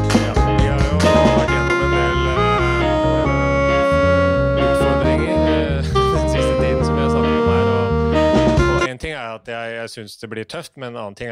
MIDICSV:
0, 0, Header, 1, 7, 480
1, 0, Start_track
1, 0, Tempo, 444115
1, 1586, Time_signature, 4, 2, 24, 8
1, 9576, End_track
2, 0, Start_track
2, 0, Title_t, "Clean electric guitar"
2, 0, Program_c, 0, 27
2, 141, Note_on_c, 0, 63, 88
2, 148, Note_on_c, 0, 68, 90
2, 153, Note_on_c, 0, 72, 89
2, 157, Note_on_c, 0, 75, 103
2, 269, Note_off_c, 0, 63, 0
2, 272, Note_off_c, 0, 68, 0
2, 275, Note_off_c, 0, 72, 0
2, 277, Note_off_c, 0, 75, 0
2, 511, Note_on_c, 0, 75, 63
2, 513, Note_on_c, 0, 72, 55
2, 518, Note_on_c, 0, 68, 50
2, 527, Note_on_c, 0, 63, 45
2, 607, Note_off_c, 0, 75, 0
2, 608, Note_off_c, 0, 72, 0
2, 610, Note_off_c, 0, 68, 0
2, 615, Note_off_c, 0, 63, 0
2, 1111, Note_on_c, 0, 63, 90
2, 1117, Note_on_c, 0, 68, 97
2, 1123, Note_on_c, 0, 72, 106
2, 1127, Note_on_c, 0, 75, 105
2, 1235, Note_off_c, 0, 63, 0
2, 1237, Note_off_c, 0, 68, 0
2, 1241, Note_off_c, 0, 72, 0
2, 1242, Note_off_c, 0, 75, 0
2, 1353, Note_on_c, 0, 63, 68
2, 1357, Note_on_c, 0, 68, 74
2, 1359, Note_on_c, 0, 72, 71
2, 1366, Note_on_c, 0, 75, 73
2, 1448, Note_off_c, 0, 63, 0
2, 1450, Note_off_c, 0, 68, 0
2, 1451, Note_off_c, 0, 72, 0
2, 1455, Note_off_c, 0, 75, 0
2, 2067, Note_on_c, 0, 65, 76
2, 2074, Note_on_c, 0, 68, 73
2, 2080, Note_on_c, 0, 73, 79
2, 2082, Note_on_c, 0, 77, 76
2, 2193, Note_off_c, 0, 65, 0
2, 2197, Note_off_c, 0, 68, 0
2, 2200, Note_off_c, 0, 73, 0
2, 2201, Note_off_c, 0, 77, 0
2, 3023, Note_on_c, 0, 65, 78
2, 3029, Note_on_c, 0, 68, 85
2, 3035, Note_on_c, 0, 73, 78
2, 3038, Note_on_c, 0, 77, 80
2, 3152, Note_off_c, 0, 65, 0
2, 3156, Note_off_c, 0, 68, 0
2, 3158, Note_off_c, 0, 73, 0
2, 3160, Note_off_c, 0, 77, 0
2, 3986, Note_on_c, 0, 65, 73
2, 3987, Note_on_c, 0, 68, 84
2, 3994, Note_on_c, 0, 73, 81
2, 3998, Note_on_c, 0, 77, 82
2, 4115, Note_off_c, 0, 65, 0
2, 4115, Note_off_c, 0, 68, 0
2, 4119, Note_off_c, 0, 73, 0
2, 4121, Note_off_c, 0, 77, 0
2, 4940, Note_on_c, 0, 65, 81
2, 4946, Note_on_c, 0, 68, 84
2, 4949, Note_on_c, 0, 73, 94
2, 4957, Note_on_c, 0, 77, 89
2, 5073, Note_off_c, 0, 65, 0
2, 5076, Note_off_c, 0, 68, 0
2, 5077, Note_off_c, 0, 73, 0
2, 5081, Note_off_c, 0, 77, 0
2, 5185, Note_on_c, 0, 65, 65
2, 5192, Note_on_c, 0, 68, 59
2, 5198, Note_on_c, 0, 73, 72
2, 5200, Note_on_c, 0, 77, 69
2, 5288, Note_off_c, 0, 65, 0
2, 5291, Note_off_c, 0, 68, 0
2, 5294, Note_off_c, 0, 73, 0
2, 5295, Note_off_c, 0, 77, 0
2, 5906, Note_on_c, 0, 63, 82
2, 5912, Note_on_c, 0, 67, 81
2, 5914, Note_on_c, 0, 70, 97
2, 5917, Note_on_c, 0, 75, 96
2, 6036, Note_off_c, 0, 63, 0
2, 6039, Note_off_c, 0, 67, 0
2, 6040, Note_off_c, 0, 70, 0
2, 6041, Note_off_c, 0, 75, 0
2, 6860, Note_on_c, 0, 63, 83
2, 6863, Note_on_c, 0, 67, 87
2, 6872, Note_on_c, 0, 70, 95
2, 6877, Note_on_c, 0, 75, 101
2, 6993, Note_off_c, 0, 63, 0
2, 6994, Note_off_c, 0, 67, 0
2, 6999, Note_off_c, 0, 70, 0
2, 7002, Note_off_c, 0, 75, 0
2, 7816, Note_on_c, 0, 63, 68
2, 7819, Note_on_c, 0, 67, 83
2, 7823, Note_on_c, 0, 70, 83
2, 7830, Note_on_c, 0, 75, 92
2, 7950, Note_off_c, 0, 63, 0
2, 7951, Note_off_c, 0, 67, 0
2, 7954, Note_off_c, 0, 70, 0
2, 7957, Note_off_c, 0, 75, 0
2, 8779, Note_on_c, 0, 63, 97
2, 8785, Note_on_c, 0, 67, 83
2, 8788, Note_on_c, 0, 70, 93
2, 8790, Note_on_c, 0, 75, 99
2, 8910, Note_off_c, 0, 63, 0
2, 8913, Note_off_c, 0, 67, 0
2, 8915, Note_off_c, 0, 70, 0
2, 8916, Note_off_c, 0, 75, 0
2, 9024, Note_on_c, 0, 63, 62
2, 9027, Note_on_c, 0, 67, 65
2, 9033, Note_on_c, 0, 70, 66
2, 9037, Note_on_c, 0, 75, 73
2, 9125, Note_off_c, 0, 63, 0
2, 9127, Note_off_c, 0, 67, 0
2, 9130, Note_off_c, 0, 70, 0
2, 9132, Note_off_c, 0, 75, 0
2, 9576, End_track
3, 0, Start_track
3, 0, Title_t, "Tenor saxophone"
3, 0, Program_c, 1, 66
3, 1135, Note_on_c, 1, 63, 104
3, 1568, Note_off_c, 1, 63, 0
3, 1597, Note_on_c, 1, 65, 96
3, 1815, Note_off_c, 1, 65, 0
3, 1837, Note_on_c, 1, 65, 98
3, 2557, Note_on_c, 1, 68, 99
3, 2573, Note_off_c, 1, 65, 0
3, 2800, Note_on_c, 1, 65, 98
3, 2816, Note_off_c, 1, 68, 0
3, 3046, Note_on_c, 1, 63, 101
3, 3062, Note_off_c, 1, 65, 0
3, 3518, Note_on_c, 1, 61, 101
3, 3534, Note_off_c, 1, 63, 0
3, 4956, Note_off_c, 1, 61, 0
3, 4974, Note_on_c, 1, 61, 85
3, 5410, Note_off_c, 1, 61, 0
3, 5450, Note_on_c, 1, 63, 85
3, 5590, Note_off_c, 1, 63, 0
3, 5597, Note_on_c, 1, 65, 57
3, 5693, Note_on_c, 1, 63, 81
3, 5709, Note_off_c, 1, 65, 0
3, 6109, Note_off_c, 1, 63, 0
3, 6432, Note_on_c, 1, 67, 90
3, 6653, Note_on_c, 1, 63, 80
3, 6669, Note_off_c, 1, 67, 0
3, 6883, Note_off_c, 1, 63, 0
3, 6891, Note_on_c, 1, 60, 86
3, 7370, Note_on_c, 1, 58, 91
3, 7387, Note_off_c, 1, 60, 0
3, 8796, Note_off_c, 1, 58, 0
3, 8803, Note_on_c, 1, 63, 99
3, 9241, Note_off_c, 1, 63, 0
3, 9281, Note_on_c, 1, 65, 99
3, 9497, Note_off_c, 1, 65, 0
3, 9519, Note_on_c, 1, 65, 97
3, 9576, Note_off_c, 1, 65, 0
3, 9576, End_track
4, 0, Start_track
4, 0, Title_t, "Upright piano"
4, 0, Program_c, 2, 0
4, 0, Note_on_c, 2, 60, 81
4, 0, Note_on_c, 2, 63, 72
4, 0, Note_on_c, 2, 68, 100
4, 150, Note_off_c, 2, 63, 0
4, 154, Note_off_c, 2, 68, 0
4, 178, Note_off_c, 2, 60, 0
4, 392, Note_on_c, 2, 59, 67
4, 394, Note_on_c, 2, 63, 85
4, 394, Note_on_c, 2, 68, 98
4, 445, Note_off_c, 2, 59, 0
4, 446, Note_on_c, 2, 60, 86
4, 950, Note_off_c, 2, 63, 0
4, 950, Note_off_c, 2, 68, 0
4, 976, Note_off_c, 2, 60, 0
4, 1241, Note_on_c, 2, 60, 83
4, 1241, Note_on_c, 2, 63, 79
4, 1247, Note_on_c, 2, 68, 96
4, 1473, Note_off_c, 2, 63, 0
4, 1474, Note_off_c, 2, 60, 0
4, 1476, Note_off_c, 2, 68, 0
4, 1602, Note_on_c, 2, 61, 60
4, 1606, Note_on_c, 2, 65, 58
4, 1607, Note_on_c, 2, 68, 73
4, 2235, Note_off_c, 2, 61, 0
4, 2237, Note_off_c, 2, 65, 0
4, 2238, Note_off_c, 2, 68, 0
4, 3271, Note_on_c, 2, 65, 61
4, 3272, Note_on_c, 2, 61, 63
4, 3278, Note_on_c, 2, 70, 73
4, 3430, Note_off_c, 2, 65, 0
4, 3431, Note_off_c, 2, 61, 0
4, 3434, Note_off_c, 2, 70, 0
4, 3499, Note_on_c, 2, 61, 69
4, 3503, Note_on_c, 2, 65, 62
4, 3503, Note_on_c, 2, 68, 70
4, 4146, Note_off_c, 2, 61, 0
4, 4148, Note_off_c, 2, 65, 0
4, 4148, Note_off_c, 2, 68, 0
4, 5184, Note_on_c, 2, 61, 67
4, 5184, Note_on_c, 2, 65, 60
4, 5191, Note_on_c, 2, 68, 76
4, 5348, Note_off_c, 2, 61, 0
4, 5348, Note_off_c, 2, 65, 0
4, 5352, Note_off_c, 2, 68, 0
4, 5428, Note_on_c, 2, 58, 69
4, 5429, Note_on_c, 2, 63, 60
4, 5429, Note_on_c, 2, 67, 74
4, 6071, Note_off_c, 2, 58, 0
4, 6071, Note_off_c, 2, 63, 0
4, 6071, Note_off_c, 2, 67, 0
4, 7116, Note_on_c, 2, 63, 64
4, 7119, Note_on_c, 2, 58, 67
4, 7122, Note_on_c, 2, 67, 81
4, 7274, Note_off_c, 2, 63, 0
4, 7276, Note_off_c, 2, 58, 0
4, 7278, Note_off_c, 2, 67, 0
4, 7352, Note_on_c, 2, 58, 65
4, 7357, Note_on_c, 2, 63, 58
4, 7358, Note_on_c, 2, 67, 72
4, 7992, Note_off_c, 2, 58, 0
4, 7994, Note_off_c, 2, 63, 0
4, 7994, Note_off_c, 2, 67, 0
4, 9027, Note_on_c, 2, 58, 68
4, 9027, Note_on_c, 2, 63, 62
4, 9028, Note_on_c, 2, 67, 73
4, 9187, Note_off_c, 2, 58, 0
4, 9188, Note_off_c, 2, 63, 0
4, 9188, Note_off_c, 2, 67, 0
4, 9263, Note_on_c, 2, 56, 68
4, 9264, Note_on_c, 2, 61, 59
4, 9267, Note_on_c, 2, 65, 71
4, 9576, Note_off_c, 2, 56, 0
4, 9576, Note_off_c, 2, 61, 0
4, 9576, Note_off_c, 2, 65, 0
4, 9576, End_track
5, 0, Start_track
5, 0, Title_t, "Tonewheel organ"
5, 0, Program_c, 3, 16
5, 0, Note_on_c, 3, 51, 73
5, 0, Note_on_c, 3, 56, 66
5, 0, Note_on_c, 3, 60, 64
5, 0, Note_on_c, 3, 68, 77
5, 1538, Note_off_c, 3, 51, 0
5, 1566, Note_off_c, 3, 68, 0
5, 1569, Note_off_c, 3, 56, 0
5, 1570, Note_off_c, 3, 60, 0
5, 1579, Note_on_c, 3, 68, 69
5, 1582, Note_on_c, 3, 56, 56
5, 1582, Note_on_c, 3, 61, 58
5, 1583, Note_on_c, 3, 53, 63
5, 5391, Note_off_c, 3, 68, 0
5, 5392, Note_off_c, 3, 56, 0
5, 5392, Note_off_c, 3, 61, 0
5, 5393, Note_off_c, 3, 53, 0
5, 5412, Note_on_c, 3, 51, 64
5, 5418, Note_on_c, 3, 55, 61
5, 5419, Note_on_c, 3, 58, 61
5, 5420, Note_on_c, 3, 67, 73
5, 9219, Note_off_c, 3, 51, 0
5, 9222, Note_off_c, 3, 55, 0
5, 9223, Note_off_c, 3, 58, 0
5, 9223, Note_off_c, 3, 67, 0
5, 9253, Note_on_c, 3, 61, 56
5, 9259, Note_on_c, 3, 56, 59
5, 9263, Note_on_c, 3, 53, 65
5, 9263, Note_on_c, 3, 65, 66
5, 9576, Note_off_c, 3, 53, 0
5, 9576, Note_off_c, 3, 56, 0
5, 9576, Note_off_c, 3, 61, 0
5, 9576, Note_off_c, 3, 65, 0
5, 9576, End_track
6, 0, Start_track
6, 0, Title_t, "Fingered electric bass"
6, 0, Program_c, 4, 33
6, 0, Note_on_c, 4, 32, 98
6, 305, Note_off_c, 4, 32, 0
6, 396, Note_on_c, 4, 36, 94
6, 594, Note_off_c, 4, 36, 0
6, 634, Note_on_c, 4, 32, 90
6, 731, Note_off_c, 4, 32, 0
6, 745, Note_on_c, 4, 36, 92
6, 846, Note_off_c, 4, 36, 0
6, 989, Note_on_c, 4, 41, 82
6, 1190, Note_off_c, 4, 41, 0
6, 1234, Note_on_c, 4, 39, 83
6, 1332, Note_off_c, 4, 39, 0
6, 1346, Note_on_c, 4, 36, 94
6, 1549, Note_off_c, 4, 36, 0
6, 1598, Note_on_c, 4, 37, 95
6, 1796, Note_off_c, 4, 37, 0
6, 1962, Note_on_c, 4, 37, 82
6, 2260, Note_off_c, 4, 37, 0
6, 2315, Note_on_c, 4, 37, 82
6, 2515, Note_off_c, 4, 37, 0
6, 2557, Note_on_c, 4, 34, 92
6, 2757, Note_off_c, 4, 34, 0
6, 2799, Note_on_c, 4, 36, 82
6, 3201, Note_off_c, 4, 36, 0
6, 3276, Note_on_c, 4, 36, 71
6, 3477, Note_off_c, 4, 36, 0
6, 3519, Note_on_c, 4, 37, 100
6, 4085, Note_off_c, 4, 37, 0
6, 4231, Note_on_c, 4, 39, 77
6, 4333, Note_off_c, 4, 39, 0
6, 4352, Note_on_c, 4, 41, 81
6, 4657, Note_off_c, 4, 41, 0
6, 4713, Note_on_c, 4, 36, 81
6, 5119, Note_off_c, 4, 36, 0
6, 5192, Note_on_c, 4, 38, 85
6, 5395, Note_off_c, 4, 38, 0
6, 5433, Note_on_c, 4, 39, 100
6, 5636, Note_off_c, 4, 39, 0
6, 5788, Note_on_c, 4, 39, 81
6, 6095, Note_off_c, 4, 39, 0
6, 6151, Note_on_c, 4, 39, 79
6, 6355, Note_off_c, 4, 39, 0
6, 6383, Note_on_c, 4, 36, 84
6, 6590, Note_off_c, 4, 36, 0
6, 6632, Note_on_c, 4, 37, 77
6, 7039, Note_off_c, 4, 37, 0
6, 7110, Note_on_c, 4, 38, 79
6, 7314, Note_off_c, 4, 38, 0
6, 7349, Note_on_c, 4, 39, 108
6, 7920, Note_off_c, 4, 39, 0
6, 8063, Note_on_c, 4, 41, 78
6, 8168, Note_off_c, 4, 41, 0
6, 8189, Note_on_c, 4, 43, 78
6, 8494, Note_off_c, 4, 43, 0
6, 8542, Note_on_c, 4, 39, 78
6, 8951, Note_off_c, 4, 39, 0
6, 9027, Note_on_c, 4, 36, 82
6, 9230, Note_off_c, 4, 36, 0
6, 9264, Note_on_c, 4, 37, 108
6, 9468, Note_off_c, 4, 37, 0
6, 9576, End_track
7, 0, Start_track
7, 0, Title_t, "Drums"
7, 41, Note_on_c, 9, 42, 56
7, 114, Note_on_c, 9, 39, 99
7, 114, Note_on_c, 9, 54, 94
7, 149, Note_off_c, 9, 42, 0
7, 154, Note_on_c, 9, 42, 88
7, 157, Note_on_c, 9, 38, 104
7, 222, Note_off_c, 9, 39, 0
7, 222, Note_off_c, 9, 54, 0
7, 262, Note_off_c, 9, 42, 0
7, 265, Note_off_c, 9, 38, 0
7, 372, Note_on_c, 9, 54, 59
7, 393, Note_on_c, 9, 36, 84
7, 393, Note_on_c, 9, 42, 76
7, 480, Note_off_c, 9, 54, 0
7, 501, Note_off_c, 9, 36, 0
7, 501, Note_off_c, 9, 42, 0
7, 631, Note_on_c, 9, 42, 83
7, 635, Note_on_c, 9, 36, 81
7, 739, Note_off_c, 9, 42, 0
7, 743, Note_off_c, 9, 36, 0
7, 846, Note_on_c, 9, 54, 45
7, 872, Note_on_c, 9, 36, 85
7, 885, Note_on_c, 9, 42, 73
7, 954, Note_off_c, 9, 54, 0
7, 980, Note_off_c, 9, 36, 0
7, 993, Note_off_c, 9, 42, 0
7, 1087, Note_on_c, 9, 39, 94
7, 1087, Note_on_c, 9, 54, 93
7, 1116, Note_on_c, 9, 38, 59
7, 1195, Note_off_c, 9, 39, 0
7, 1195, Note_off_c, 9, 54, 0
7, 1224, Note_off_c, 9, 38, 0
7, 1237, Note_on_c, 9, 38, 58
7, 1345, Note_off_c, 9, 38, 0
7, 1349, Note_on_c, 9, 38, 96
7, 1352, Note_on_c, 9, 54, 49
7, 1458, Note_off_c, 9, 38, 0
7, 1460, Note_off_c, 9, 54, 0
7, 1475, Note_on_c, 9, 38, 95
7, 1583, Note_off_c, 9, 38, 0
7, 9028, Note_on_c, 9, 38, 94
7, 9137, Note_off_c, 9, 38, 0
7, 9151, Note_on_c, 9, 38, 93
7, 9259, Note_off_c, 9, 38, 0
7, 9261, Note_on_c, 9, 42, 91
7, 9264, Note_on_c, 9, 54, 47
7, 9265, Note_on_c, 9, 36, 104
7, 9369, Note_off_c, 9, 42, 0
7, 9372, Note_off_c, 9, 54, 0
7, 9373, Note_off_c, 9, 36, 0
7, 9493, Note_on_c, 9, 42, 65
7, 9576, Note_off_c, 9, 42, 0
7, 9576, End_track
0, 0, End_of_file